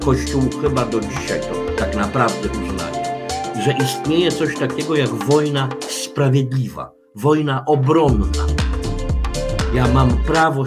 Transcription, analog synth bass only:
0.01 D2
0.77 D1
1.78 D2
2.43 C2
2.79 D1
4.05 D2
4.80 D1
5.81 D2
8.09 D2
8.84 D1
9.85 D2

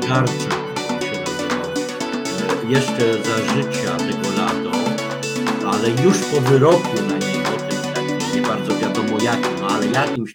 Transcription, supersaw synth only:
0.02 B3 D4 F#4 B4
0.27 B3 D4 F#4 B4
0.40 B3 D4 F#4 B4
0.52 B3 D4 F#4 B4
0.77 B3 D4 F#4 B4
0.89 B3 D4 F#4 B4
1.01 B3 D4 F#4 B4
1.26 B3 D4 F#4 B4
1.39 B3 D4 F#4 D5
1.51 B3 D4 F#4 B4
1.76 B3 D4 F#4 B4
1.89 B3 D4 F#4 C#5
2.01 B3 C#4 E4 A4
2.25 B3 C#4 E4 A4
2.38 B3 C#4 E4 A4
2.50 B3 C#4 E4 A4
2.75 B3 C#4 E4 A4
2.88 B3 C#4 E4 A4
3.00 B3 C#4 E4 A4
3.24 B3 C#4 E4 A4
3.37 B3 C#4 E4 C#5
3.49 B3 C#4 E4 A4
3.74 B3 C#4 E4 A4
3.87 B3 C#4 E4 B4
3.99 B3 C#4 E4 A4
4.24 B3 C#4 E4 A4
4.37 B3 C#4 E4 A4
4.48 B3 C#4 E4 A4
4.73 B3 C#4 E4 A4
4.86 B3 C#4 E4 A4
4.98 B3 C#4 E4 A4
5.36 B3 C#4 E4 A4
5.48 B3 C#4 E4 A4
5.72 B3 C#4 E4 A4
5.85 B3 C#4 E4 A4
5.97 B3 D4 F#4 B4
6.22 B3 D4 F#4 B4
6.35 B3 D4 F#4 B4
6.47 B3 D4 F#4 B4
6.71 B3 D4 F#4 B4
6.84 B3 D4 F#4 B4
6.96 B3 D4 F#4 B4
7.21 B3 D4 F#4 B4
7.34 B3 D4 F#4 B4
7.46 B3 D4 F#4 B4
7.71 B3 D4 F#4 B4
7.83 B3 D4 F#4 B4
7.95 B3 D4 F#4 B4
8.20 B3 D4 F#4 B4
8.33 B3 D4 F#4 B4
8.45 B3 D4 F#4 B4
8.70 B3 D4 F#4 B4
8.83 B3 D4 F#4 B4
8.95 B3 D4 F#4 B4
9.19 B3 D4 F#4 B4
9.32 B3 D4 F#4 B4
9.44 B3 D4 F#4 B4
9.69 B3 D4 F#4 B4
9.82 B3 D4 F#4 B4
9.94 B3 C#4 F#4 B4

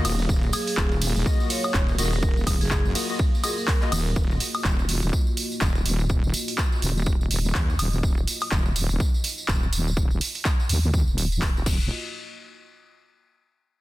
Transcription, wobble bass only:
0.05 D#1
0.29 D#1
0.77 D#1
1.16 D#1
1.74 D#1
1.98 D#1
2.37 D#1
2.47 D#1
2.61 F#1
3.92 D#1
4.16 D#1
4.65 D#1
5.03 D#1
5.61 D#1
5.86 D#1
6.24 D#1
6.82 D#1
7.31 D#1
7.55 D#2
7.79 D#1
8.03 D#1
8.52 D#1
8.90 D#1
9.48 D#1
9.73 D#1
10.11 D#1
10.69 D#2
11.08 D#1
11.42 D#1
11.66 D#1

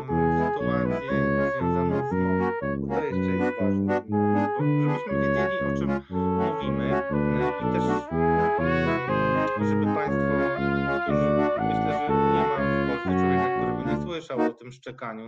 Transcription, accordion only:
0.37 G#3 B3 E4
0.87 G#3 B3 E4
1.37 G#3 C#4 F4
1.89 G#3 C#4 F4
2.38 A#3 C#4 F#4
2.88 A#3 C#4 F#4
3.39 B3 D4 F#4
3.88 B3 D4 F#4
4.33 B3 D4 G#4
4.85 B3 D4 G#4
5.35 A3 C#4 F#4
5.85 G#3 C#4 F4
6.37 A3 C#4 F#4
6.88 A3 C#4 F#4
7.38 A3 D4 F#4
7.86 A3 D4 F#4
8.36 G#3 B3 E4
8.84 G#3 B3 E4
9.33 G#3 C4 D#4
9.82 G#3 C4 D#4
10.35 G#3 C#4 F4
10.86 G#3 C#4 F4
11.36 A3 D4 F#4
11.86 A3 D4 F#4
12.35 A3 C#4 F#4
12.85 G#3 C#4 F4
13.35 A3 C#4 F#4
13.84 A#3 D4 F4
14.36 A#3 D#4 F#4

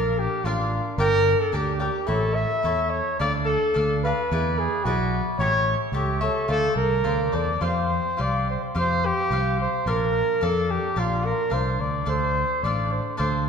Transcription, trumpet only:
Already playing: A#4
0.18 G4
0.45 F4
0.98 A#4
1.40 A4
1.54 G4
1.81 G4
2.07 A4
2.35 E5
2.90 C#5
3.19 D5
3.45 A4
4.03 B4
4.59 G#4
4.84 F#4
5.39 C#5
5.93 G4
6.22 A4
6.51 A4
6.77 A#4
7.35 D5
7.63 C5
8.20 D5
8.50 C5
8.79 C5
9.06 G4
9.61 C5
9.88 A#4
10.43 A4
10.70 G4
10.99 F4
11.25 A#4
11.53 C5
11.80 D5
12.09 C5
12.64 D5
12.92 C5
13.18 C5

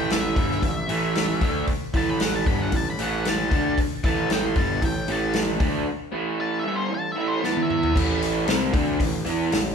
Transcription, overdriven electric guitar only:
Already playing: A2 E3 A3
0.36 G2 D3 G3
0.63 A2 E3
0.89 A2 E3 A3
1.42 D3 A3 D4
1.94 A2 E3 A3
2.46 G2 D3 G3
2.72 A2 E3
2.99 A2 E3 A3
3.51 D3 A3 D4
4.04 A2 E3 A3
4.56 G2 D3 G3
4.82 A2 E3
5.08 A2 E3 A3
5.60 D3 A3 D4
6.12 A2 E3 A3
6.64 G2 D3 G3
6.90 A2 E3
7.16 A2 E3 A3
7.42 E3 B3 E4
7.93 A2 E3 A3
8.47 C3 G3 C4
8.72 D3 A3 D4
9.00 A2 E3
9.25 E3 B3 E4
9.51 A2 E3

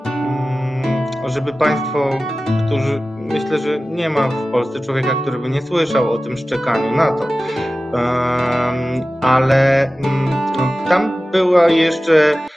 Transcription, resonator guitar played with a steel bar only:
0.06 D4
0.84 E4
1.64 F#4
2.11 G4
2.20 F#4
2.29 E4
2.38 F#4
2.46 E4
3.30 G4
4.17 A4
4.23 B4
4.30 A4
5.03 F#4
5.90 C#5
6.54 B4
6.74 A4
7.21 B4
7.30 A4
7.39 G4
7.48 A4
7.56 G4
8.39 E4
8.46 D4
8.52 E4
9.22 B3
10.04 D4
10.26 E4
10.31 D4
10.54 C#4
10.58 D4
10.78 E4
10.86 D4
11.69 E4
12.33 D4

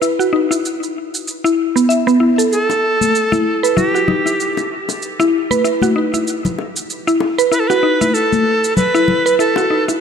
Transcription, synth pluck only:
0.02 E4
0.19 F#4
0.33 D#4
0.51 E4
1.44 E4
1.76 B3
1.89 E5
2.07 B3
2.20 E4
2.38 A4
3.32 E4
3.63 B4
3.77 E4
3.95 F#4
4.08 D#4
4.26 E4
5.20 E4
5.51 B4
5.64 E4
5.82 F#4
5.96 D#4
6.14 E4
7.07 E4
7.38 B4
7.52 E4
7.70 F#4
7.83 D#4
8.01 E4
8.94 E4
9.26 B4
9.39 E4
9.57 F#4
9.70 D#4
9.88 E4

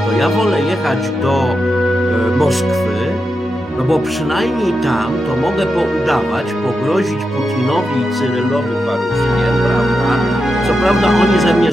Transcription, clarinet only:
Already playing: A#4
1.19 B4
2.44 C#5
4.16 D#4
5.07 A#4
6.41 G#4
9.10 G#4
10.41 G#4

